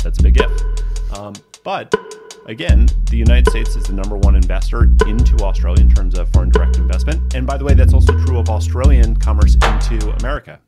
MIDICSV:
0, 0, Header, 1, 3, 480
1, 0, Start_track
1, 0, Tempo, 769231
1, 1681, Time_signature, 4, 2, 24, 8
1, 6470, End_track
2, 0, Start_track
2, 0, Title_t, "808-style bass"
2, 0, Program_c, 0, 38
2, 0, Note_on_c, 0, 28, 106
2, 107, Note_off_c, 0, 28, 0
2, 122, Note_on_c, 0, 28, 105
2, 697, Note_off_c, 0, 28, 0
2, 1680, Note_on_c, 0, 28, 108
2, 1919, Note_on_c, 0, 35, 100
2, 1929, Note_off_c, 0, 28, 0
2, 2034, Note_off_c, 0, 35, 0
2, 2039, Note_on_c, 0, 28, 104
2, 2616, Note_off_c, 0, 28, 0
2, 2640, Note_on_c, 0, 28, 100
2, 2986, Note_off_c, 0, 28, 0
2, 3001, Note_on_c, 0, 28, 94
2, 3231, Note_off_c, 0, 28, 0
2, 3240, Note_on_c, 0, 28, 102
2, 3477, Note_on_c, 0, 35, 94
2, 3486, Note_off_c, 0, 28, 0
2, 3593, Note_off_c, 0, 35, 0
2, 3600, Note_on_c, 0, 28, 113
2, 3946, Note_off_c, 0, 28, 0
2, 3960, Note_on_c, 0, 35, 104
2, 4776, Note_off_c, 0, 35, 0
2, 4800, Note_on_c, 0, 40, 100
2, 5496, Note_off_c, 0, 40, 0
2, 5519, Note_on_c, 0, 30, 107
2, 5759, Note_on_c, 0, 37, 103
2, 5769, Note_off_c, 0, 30, 0
2, 5874, Note_off_c, 0, 37, 0
2, 5879, Note_on_c, 0, 30, 105
2, 6456, Note_off_c, 0, 30, 0
2, 6470, End_track
3, 0, Start_track
3, 0, Title_t, "Drums"
3, 0, Note_on_c, 9, 42, 59
3, 61, Note_off_c, 9, 42, 0
3, 118, Note_on_c, 9, 42, 55
3, 121, Note_on_c, 9, 36, 97
3, 181, Note_off_c, 9, 42, 0
3, 183, Note_off_c, 9, 36, 0
3, 237, Note_on_c, 9, 42, 71
3, 248, Note_on_c, 9, 37, 116
3, 299, Note_off_c, 9, 42, 0
3, 310, Note_off_c, 9, 37, 0
3, 363, Note_on_c, 9, 42, 54
3, 425, Note_off_c, 9, 42, 0
3, 482, Note_on_c, 9, 42, 64
3, 544, Note_off_c, 9, 42, 0
3, 600, Note_on_c, 9, 42, 57
3, 662, Note_off_c, 9, 42, 0
3, 718, Note_on_c, 9, 42, 68
3, 781, Note_off_c, 9, 42, 0
3, 842, Note_on_c, 9, 42, 51
3, 904, Note_off_c, 9, 42, 0
3, 960, Note_on_c, 9, 42, 54
3, 1022, Note_off_c, 9, 42, 0
3, 1197, Note_on_c, 9, 42, 68
3, 1208, Note_on_c, 9, 37, 104
3, 1260, Note_off_c, 9, 42, 0
3, 1270, Note_off_c, 9, 37, 0
3, 1319, Note_on_c, 9, 42, 53
3, 1381, Note_off_c, 9, 42, 0
3, 1439, Note_on_c, 9, 42, 59
3, 1501, Note_off_c, 9, 42, 0
3, 1679, Note_on_c, 9, 42, 78
3, 1680, Note_on_c, 9, 36, 113
3, 1741, Note_off_c, 9, 42, 0
3, 1743, Note_off_c, 9, 36, 0
3, 1797, Note_on_c, 9, 42, 55
3, 1860, Note_off_c, 9, 42, 0
3, 1917, Note_on_c, 9, 42, 57
3, 1980, Note_off_c, 9, 42, 0
3, 2036, Note_on_c, 9, 42, 54
3, 2039, Note_on_c, 9, 36, 95
3, 2098, Note_off_c, 9, 42, 0
3, 2102, Note_off_c, 9, 36, 0
3, 2156, Note_on_c, 9, 42, 67
3, 2167, Note_on_c, 9, 37, 120
3, 2218, Note_off_c, 9, 42, 0
3, 2229, Note_off_c, 9, 37, 0
3, 2280, Note_on_c, 9, 42, 55
3, 2343, Note_off_c, 9, 42, 0
3, 2401, Note_on_c, 9, 42, 66
3, 2463, Note_off_c, 9, 42, 0
3, 2520, Note_on_c, 9, 42, 57
3, 2582, Note_off_c, 9, 42, 0
3, 2640, Note_on_c, 9, 36, 89
3, 2640, Note_on_c, 9, 42, 73
3, 2702, Note_off_c, 9, 36, 0
3, 2702, Note_off_c, 9, 42, 0
3, 2761, Note_on_c, 9, 42, 52
3, 2823, Note_off_c, 9, 42, 0
3, 2881, Note_on_c, 9, 42, 56
3, 2944, Note_off_c, 9, 42, 0
3, 3001, Note_on_c, 9, 36, 92
3, 3063, Note_off_c, 9, 36, 0
3, 3117, Note_on_c, 9, 42, 73
3, 3127, Note_on_c, 9, 37, 110
3, 3180, Note_off_c, 9, 42, 0
3, 3190, Note_off_c, 9, 37, 0
3, 3238, Note_on_c, 9, 42, 51
3, 3239, Note_on_c, 9, 36, 84
3, 3300, Note_off_c, 9, 42, 0
3, 3302, Note_off_c, 9, 36, 0
3, 3361, Note_on_c, 9, 42, 59
3, 3423, Note_off_c, 9, 42, 0
3, 3598, Note_on_c, 9, 42, 78
3, 3600, Note_on_c, 9, 36, 120
3, 3661, Note_off_c, 9, 42, 0
3, 3662, Note_off_c, 9, 36, 0
3, 3719, Note_on_c, 9, 42, 55
3, 3781, Note_off_c, 9, 42, 0
3, 3839, Note_on_c, 9, 42, 60
3, 3901, Note_off_c, 9, 42, 0
3, 3956, Note_on_c, 9, 42, 54
3, 3959, Note_on_c, 9, 36, 100
3, 4019, Note_off_c, 9, 42, 0
3, 4021, Note_off_c, 9, 36, 0
3, 4079, Note_on_c, 9, 42, 69
3, 4090, Note_on_c, 9, 37, 121
3, 4141, Note_off_c, 9, 42, 0
3, 4152, Note_off_c, 9, 37, 0
3, 4204, Note_on_c, 9, 42, 54
3, 4266, Note_off_c, 9, 42, 0
3, 4324, Note_on_c, 9, 42, 65
3, 4386, Note_off_c, 9, 42, 0
3, 4441, Note_on_c, 9, 42, 59
3, 4503, Note_off_c, 9, 42, 0
3, 4560, Note_on_c, 9, 42, 74
3, 4623, Note_off_c, 9, 42, 0
3, 4680, Note_on_c, 9, 42, 51
3, 4743, Note_off_c, 9, 42, 0
3, 4799, Note_on_c, 9, 42, 57
3, 4800, Note_on_c, 9, 36, 88
3, 4861, Note_off_c, 9, 42, 0
3, 4863, Note_off_c, 9, 36, 0
3, 4920, Note_on_c, 9, 36, 88
3, 4982, Note_off_c, 9, 36, 0
3, 5036, Note_on_c, 9, 42, 72
3, 5046, Note_on_c, 9, 37, 114
3, 5099, Note_off_c, 9, 42, 0
3, 5109, Note_off_c, 9, 37, 0
3, 5160, Note_on_c, 9, 42, 52
3, 5222, Note_off_c, 9, 42, 0
3, 5280, Note_on_c, 9, 42, 60
3, 5342, Note_off_c, 9, 42, 0
3, 5517, Note_on_c, 9, 42, 83
3, 5520, Note_on_c, 9, 36, 121
3, 5579, Note_off_c, 9, 42, 0
3, 5582, Note_off_c, 9, 36, 0
3, 5637, Note_on_c, 9, 42, 56
3, 5699, Note_off_c, 9, 42, 0
3, 5758, Note_on_c, 9, 42, 57
3, 5820, Note_off_c, 9, 42, 0
3, 5876, Note_on_c, 9, 42, 59
3, 5879, Note_on_c, 9, 36, 98
3, 5938, Note_off_c, 9, 42, 0
3, 5941, Note_off_c, 9, 36, 0
3, 5998, Note_on_c, 9, 42, 70
3, 6009, Note_on_c, 9, 39, 124
3, 6061, Note_off_c, 9, 42, 0
3, 6072, Note_off_c, 9, 39, 0
3, 6122, Note_on_c, 9, 42, 56
3, 6184, Note_off_c, 9, 42, 0
3, 6244, Note_on_c, 9, 42, 71
3, 6307, Note_off_c, 9, 42, 0
3, 6363, Note_on_c, 9, 42, 61
3, 6425, Note_off_c, 9, 42, 0
3, 6470, End_track
0, 0, End_of_file